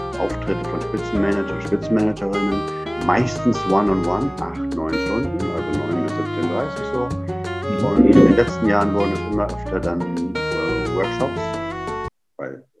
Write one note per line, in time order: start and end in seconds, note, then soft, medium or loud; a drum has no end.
0.00 0.26 C2 medium
0.00 0.14 G4 medium
0.13 0.41 G#3 medium
0.13 0.31 F4 medium
0.13 0.41 G#4 medium
0.13 0.41 C5 medium
0.13 high conga soft
0.13 maracas medium
0.29 1.09 A#1 medium
0.29 0.48 D#4 medium
0.29 high bongo medium
0.29 low bongo medium
0.29 maracas medium
0.47 0.61 F3 medium
0.47 0.64 F4 medium
0.47 0.61 F4 medium
0.47 0.61 F5 medium
0.47 high conga medium
0.47 maracas soft
0.64 0.78 F3 medium
0.64 0.78 F4 medium
0.64 1.00 G4 medium
0.64 0.78 F5 medium
0.64 high bongo medium
0.64 high conga soft
0.64 maracas medium
0.81 1.09 G#3 medium
0.81 1.09 G#4 medium
0.81 1.09 A#4 medium
0.81 high conga soft
0.81 maracas medium
0.97 1.18 F4 medium
0.97 high bongo medium
0.97 high conga medium
0.97 maracas medium
1.14 1.46 D#2 medium
1.14 1.28 D#3 medium
1.14 1.84 C#4 medium
1.14 1.29 D#4 medium
1.14 1.29 D#5 medium
1.14 high bongo soft
1.14 maracas soft
1.31 1.45 G3 medium
1.31 1.46 G4 medium
1.31 1.46 A#4 medium
1.31 high bongo medium
1.31 high conga soft
1.31 maracas medium
1.48 1.64 A#1 medium
1.48 1.77 G3 medium
1.48 1.77 G4 medium
1.48 1.77 A#4 medium
1.48 high conga soft
1.65 2.45 G#1 medium
1.65 high bongo medium
1.65 low bongo medium
1.65 high conga medium
1.65 maracas medium
1.82 2.10 D#3 medium
1.82 2.11 D#4 medium
1.82 2.11 D#5 medium
1.82 high bongo soft
1.82 high conga medium
1.82 maracas soft
1.99 high bongo medium
1.99 maracas medium
2.16 2.31 G3 medium
2.16 2.31 G4 medium
2.16 2.31 G#4 medium
2.16 high conga soft
2.16 maracas medium
2.33 2.48 G3 medium
2.33 2.48 G4 medium
2.33 2.50 G#4 loud
2.33 2.49 G#4 medium
2.33 high bongo soft
2.33 high conga medium
2.33 maracas medium
2.50 2.98 D#2 medium
2.50 2.79 D#3 medium
2.50 2.79 D#4 medium
2.50 2.83 G4 medium
2.50 2.79 D#5 medium
2.50 maracas soft
2.67 high bongo medium
2.67 high conga soft
2.67 maracas medium
2.84 3.13 G#3 medium
2.84 3.33 F4 medium
2.84 3.13 G4 medium
2.84 3.13 G#4 medium
2.84 high conga soft
3.01 3.81 G#1 medium
3.01 high bongo medium
3.01 low bongo medium
3.01 high conga soft
3.01 maracas medium
3.18 3.33 D#3 medium
3.18 3.33 D#4 medium
3.18 3.33 D#5 medium
3.18 high conga medium
3.18 maracas soft
3.35 3.50 D#3 medium
3.35 3.50 D#4 medium
3.35 3.53 D#4 medium
3.35 3.50 D#5 medium
3.35 high bongo medium
3.35 high conga soft
3.35 maracas medium
3.53 3.81 G#3 medium
3.53 3.81 G4 medium
3.53 3.90 G4 loud
3.53 3.81 A#4 medium
3.53 high bongo soft
3.70 high bongo medium
3.70 high conga medium
3.70 maracas medium
3.86 4.18 G#1 medium
3.86 4.01 D#3 medium
3.86 4.01 D#4 medium
3.86 4.39 G#4 medium
3.86 4.01 D#5 medium
3.86 high bongo soft
3.86 high conga soft
3.86 maracas soft
4.04 4.18 F#3 medium
4.04 4.19 F#4 medium
4.04 4.19 G#4 medium
4.04 high bongo medium
4.04 high conga soft
4.04 maracas medium
4.21 4.37 C2 medium
4.21 4.50 F#3 medium
4.21 4.50 F#4 medium
4.21 4.50 G#4 medium
4.21 high conga soft
4.21 maracas medium
4.38 5.17 C#2 medium
4.38 high bongo medium
4.38 low bongo medium
4.38 high conga medium
4.38 maracas medium
4.55 4.69 C#3 medium
4.55 4.70 C#4 medium
4.55 4.70 C#5 medium
4.55 high bongo soft
4.55 maracas soft
4.71 high bongo medium
4.71 maracas medium
4.89 5.18 C#3 medium
4.89 5.18 C#4 medium
4.89 5.23 A#4 loud
4.89 5.18 C#5 medium
4.89 high conga soft
4.89 maracas soft
5.06 high bongo medium
5.06 high conga loud
5.06 maracas medium
5.23 5.71 F2 medium
5.23 5.52 F3 medium
5.23 5.52 F4 medium
5.23 5.52 F5 medium
5.23 high bongo soft
5.23 high conga soft
5.23 maracas soft
5.40 5.60 G#4 medium
5.40 high bongo medium
5.40 high conga soft
5.40 low conga medium
5.40 maracas medium
5.57 5.86 G#3 medium
5.57 5.94 F4 medium
5.57 5.86 G#4 medium
5.57 5.86 G#5 medium
5.57 high bongo soft
5.57 high conga soft
5.57 low conga medium
5.57 maracas soft
5.73 6.53 G#2 medium
5.73 high bongo soft
5.73 low bongo medium
5.73 high conga medium
5.73 maracas medium
5.91 6.06 F#3 medium
5.91 6.09 D#4 medium
5.91 6.06 F#4 medium
5.91 6.06 F#5 medium
5.91 high bongo soft
5.91 high conga medium
5.91 maracas soft
6.08 6.37 D#3 medium
6.08 6.37 D#4 medium
6.08 6.27 F#4 medium
6.08 6.37 D#5 medium
6.08 high bongo medium
6.08 high conga soft
6.08 maracas medium
6.25 6.61 F4 loud
6.25 maracas soft
6.42 6.71 F#3 medium
6.42 6.71 F#4 medium
6.42 6.71 F#5 medium
6.42 high bongo medium
6.42 high conga medium
6.42 maracas medium
6.59 7.07 C#2 medium
6.59 7.11 C#4 medium
6.59 high bongo soft
6.59 high conga soft
6.59 maracas soft
6.76 6.91 G#3 medium
6.76 6.91 G#4 medium
6.76 6.91 G#5 medium
6.76 high bongo medium
6.76 high conga soft
6.76 maracas medium
6.93 7.22 C#4 medium
6.93 7.22 C#5 medium
6.93 7.22 C#6 medium
6.93 high bongo soft
6.93 high conga soft
6.93 maracas soft
7.10 7.90 F#2 medium
7.10 high bongo soft
7.10 low bongo medium
7.10 high conga medium
7.10 maracas medium
7.28 7.56 F#3 medium
7.28 7.56 F#4 medium
7.28 7.56 F#5 medium
7.28 high bongo soft
7.28 high conga medium
7.28 maracas soft
7.44 7.64 F4 medium
7.44 high bongo medium
7.44 maracas medium
7.62 7.90 C#3 medium
7.62 7.90 C#4 medium
7.62 7.96 G#4 loud
7.62 7.91 C#5 medium
7.62 high conga soft
7.62 maracas soft
7.79 high bongo soft
7.79 high conga medium
7.79 maracas medium
7.95 8.43 C#2 loud
7.95 8.24 F3 medium
7.95 8.24 F4 medium
7.95 8.24 F5 medium
7.95 high bongo soft
7.95 maracas soft
8.13 8.33 F#4 loud
8.13 high bongo medium
8.13 high conga soft
8.13 low conga medium
8.13 maracas medium
8.30 8.58 F#3 medium
8.30 8.50 F4 medium
8.30 8.58 F#4 medium
8.30 8.58 F#5 medium
8.30 high bongo soft
8.30 high conga soft
8.30 maracas soft
8.46 9.26 F2 medium
8.46 8.67 C#4 medium
8.46 high bongo soft
8.46 low bongo loud
8.46 high conga medium
8.46 maracas medium
8.64 8.78 G#3 medium
8.64 8.99 D#4 loud
8.64 8.78 G#4 medium
8.64 8.78 G#5 medium
8.64 high bongo soft
8.64 high conga medium
8.64 maracas soft
8.81 9.09 D#3 medium
8.81 9.09 D#4 medium
8.81 9.09 D#5 medium
8.81 high bongo medium
8.81 high conga soft
8.81 maracas medium
8.98 9.31 F4 medium
8.98 maracas soft
9.15 9.43 G#3 medium
9.15 9.43 G#4 medium
9.15 9.43 G#5 medium
9.15 high bongo medium
9.15 high conga loud
9.15 maracas medium
9.31 9.79 A#1 medium
9.31 high bongo soft
9.31 high conga soft
9.31 maracas soft
9.49 9.63 G#3 medium
9.49 9.63 G#4 medium
9.49 9.63 G#5 medium
9.49 high bongo medium
9.49 high conga soft
9.49 maracas medium
9.65 9.94 D4 medium
9.65 9.94 D5 medium
9.65 9.94 D6 medium
9.65 high bongo soft
9.65 high conga soft
9.65 maracas soft
9.82 10.62 D#2 medium
9.82 high bongo soft
9.82 low bongo medium
9.82 high conga medium
9.82 maracas medium
10.00 10.28 A#3 medium
10.00 10.28 A#4 medium
10.00 10.29 A#5 medium
10.00 high bongo soft
10.00 high conga medium
10.00 maracas soft
10.17 high bongo medium
10.17 high conga soft
10.17 maracas medium
10.35 10.62 D#3 medium
10.35 10.62 D#4 medium
10.35 10.88 A#4 loud
10.35 10.63 D#5 medium
10.35 maracas soft
10.51 high bongo medium
10.51 high conga loud
10.51 maracas medium
10.68 11.16 A#1 medium
10.68 10.96 F#3 medium
10.68 10.96 F#4 medium
10.68 10.96 F#5 medium
10.68 high bongo soft
10.68 maracas soft
10.85 11.03 G#4 loud
10.85 high bongo medium
10.85 high conga soft
10.85 low conga medium
10.85 maracas medium
11.02 11.30 A#3 medium
11.02 11.38 F4 medium
11.02 11.31 A#4 medium
11.02 11.31 A#5 medium
11.02 high bongo soft
11.02 maracas soft
11.19 11.99 F#1 medium
11.19 high bongo soft
11.19 low bongo medium
11.19 high conga medium
11.19 maracas medium
11.36 11.50 A3 medium
11.36 11.73 E4 medium
11.36 11.50 A4 medium
11.36 11.51 A5 medium
11.36 high bongo soft
11.36 high conga loud
11.36 maracas soft
11.53 11.82 E3 medium
11.53 11.82 E4 medium
11.53 11.82 E5 medium
11.53 high bongo medium
11.53 maracas medium
11.70 12.09 F#4 medium
11.70 high conga soft
11.70 maracas soft
11.87 12.09 A3 medium
11.87 12.09 A4 medium
11.87 12.09 A5 medium
11.87 high bongo medium
11.87 high conga medium
11.87 maracas medium
12.04 12.09 B1 medium
12.04 high bongo soft
12.04 high conga soft
12.04 maracas soft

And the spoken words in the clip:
Auftritte von Spitzenmanagern, Spitzenmanagerinnen, meistens One-on-One, acht, neun Stunden, also neun bis 17.30 so. Mhm. Und in den letzten Jahren wurden es immer öfter dann äh, Workshops, weil